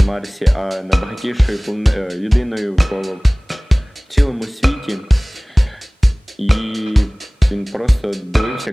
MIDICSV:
0, 0, Header, 1, 2, 480
1, 0, Start_track
1, 0, Tempo, 927357
1, 963, Time_signature, 4, 2, 24, 8
1, 4483, End_track
2, 0, Start_track
2, 0, Title_t, "Drums"
2, 0, Note_on_c, 9, 36, 117
2, 51, Note_off_c, 9, 36, 0
2, 126, Note_on_c, 9, 42, 50
2, 178, Note_off_c, 9, 42, 0
2, 240, Note_on_c, 9, 42, 58
2, 242, Note_on_c, 9, 36, 79
2, 291, Note_off_c, 9, 42, 0
2, 294, Note_off_c, 9, 36, 0
2, 367, Note_on_c, 9, 42, 51
2, 418, Note_off_c, 9, 42, 0
2, 475, Note_on_c, 9, 42, 66
2, 482, Note_on_c, 9, 37, 106
2, 483, Note_on_c, 9, 36, 104
2, 527, Note_off_c, 9, 42, 0
2, 534, Note_off_c, 9, 36, 0
2, 534, Note_off_c, 9, 37, 0
2, 607, Note_on_c, 9, 42, 61
2, 659, Note_off_c, 9, 42, 0
2, 722, Note_on_c, 9, 46, 70
2, 723, Note_on_c, 9, 36, 92
2, 773, Note_off_c, 9, 46, 0
2, 775, Note_off_c, 9, 36, 0
2, 849, Note_on_c, 9, 42, 58
2, 901, Note_off_c, 9, 42, 0
2, 961, Note_on_c, 9, 42, 89
2, 963, Note_on_c, 9, 36, 112
2, 1013, Note_off_c, 9, 42, 0
2, 1015, Note_off_c, 9, 36, 0
2, 1087, Note_on_c, 9, 42, 48
2, 1139, Note_off_c, 9, 42, 0
2, 1198, Note_on_c, 9, 42, 74
2, 1202, Note_on_c, 9, 36, 84
2, 1249, Note_off_c, 9, 42, 0
2, 1254, Note_off_c, 9, 36, 0
2, 1330, Note_on_c, 9, 42, 49
2, 1382, Note_off_c, 9, 42, 0
2, 1441, Note_on_c, 9, 36, 95
2, 1449, Note_on_c, 9, 42, 92
2, 1451, Note_on_c, 9, 37, 92
2, 1493, Note_off_c, 9, 36, 0
2, 1501, Note_off_c, 9, 42, 0
2, 1503, Note_off_c, 9, 37, 0
2, 1571, Note_on_c, 9, 42, 49
2, 1622, Note_off_c, 9, 42, 0
2, 1681, Note_on_c, 9, 42, 76
2, 1682, Note_on_c, 9, 36, 84
2, 1733, Note_off_c, 9, 42, 0
2, 1734, Note_off_c, 9, 36, 0
2, 1807, Note_on_c, 9, 42, 50
2, 1813, Note_on_c, 9, 37, 57
2, 1859, Note_off_c, 9, 42, 0
2, 1865, Note_off_c, 9, 37, 0
2, 1922, Note_on_c, 9, 36, 114
2, 1922, Note_on_c, 9, 42, 87
2, 1973, Note_off_c, 9, 36, 0
2, 1974, Note_off_c, 9, 42, 0
2, 2048, Note_on_c, 9, 42, 50
2, 2099, Note_off_c, 9, 42, 0
2, 2161, Note_on_c, 9, 42, 65
2, 2163, Note_on_c, 9, 36, 87
2, 2212, Note_off_c, 9, 42, 0
2, 2215, Note_off_c, 9, 36, 0
2, 2288, Note_on_c, 9, 42, 49
2, 2339, Note_off_c, 9, 42, 0
2, 2396, Note_on_c, 9, 42, 72
2, 2403, Note_on_c, 9, 37, 103
2, 2404, Note_on_c, 9, 36, 101
2, 2448, Note_off_c, 9, 42, 0
2, 2455, Note_off_c, 9, 37, 0
2, 2456, Note_off_c, 9, 36, 0
2, 2532, Note_on_c, 9, 42, 55
2, 2584, Note_off_c, 9, 42, 0
2, 2643, Note_on_c, 9, 46, 68
2, 2644, Note_on_c, 9, 36, 91
2, 2695, Note_off_c, 9, 46, 0
2, 2696, Note_off_c, 9, 36, 0
2, 2772, Note_on_c, 9, 42, 58
2, 2824, Note_off_c, 9, 42, 0
2, 2884, Note_on_c, 9, 36, 101
2, 2885, Note_on_c, 9, 42, 81
2, 2936, Note_off_c, 9, 36, 0
2, 2936, Note_off_c, 9, 42, 0
2, 3008, Note_on_c, 9, 42, 48
2, 3060, Note_off_c, 9, 42, 0
2, 3120, Note_on_c, 9, 42, 67
2, 3123, Note_on_c, 9, 36, 83
2, 3172, Note_off_c, 9, 42, 0
2, 3174, Note_off_c, 9, 36, 0
2, 3250, Note_on_c, 9, 42, 47
2, 3302, Note_off_c, 9, 42, 0
2, 3360, Note_on_c, 9, 36, 94
2, 3367, Note_on_c, 9, 42, 86
2, 3370, Note_on_c, 9, 37, 87
2, 3412, Note_off_c, 9, 36, 0
2, 3419, Note_off_c, 9, 42, 0
2, 3422, Note_off_c, 9, 37, 0
2, 3491, Note_on_c, 9, 42, 51
2, 3543, Note_off_c, 9, 42, 0
2, 3603, Note_on_c, 9, 36, 86
2, 3603, Note_on_c, 9, 42, 71
2, 3654, Note_off_c, 9, 36, 0
2, 3655, Note_off_c, 9, 42, 0
2, 3728, Note_on_c, 9, 42, 52
2, 3780, Note_off_c, 9, 42, 0
2, 3839, Note_on_c, 9, 42, 90
2, 3840, Note_on_c, 9, 36, 106
2, 3891, Note_off_c, 9, 42, 0
2, 3892, Note_off_c, 9, 36, 0
2, 3967, Note_on_c, 9, 42, 51
2, 4019, Note_off_c, 9, 42, 0
2, 4081, Note_on_c, 9, 42, 63
2, 4082, Note_on_c, 9, 36, 79
2, 4132, Note_off_c, 9, 42, 0
2, 4134, Note_off_c, 9, 36, 0
2, 4207, Note_on_c, 9, 42, 53
2, 4258, Note_off_c, 9, 42, 0
2, 4317, Note_on_c, 9, 42, 66
2, 4323, Note_on_c, 9, 36, 90
2, 4324, Note_on_c, 9, 37, 100
2, 4369, Note_off_c, 9, 42, 0
2, 4375, Note_off_c, 9, 36, 0
2, 4376, Note_off_c, 9, 37, 0
2, 4450, Note_on_c, 9, 42, 53
2, 4483, Note_off_c, 9, 42, 0
2, 4483, End_track
0, 0, End_of_file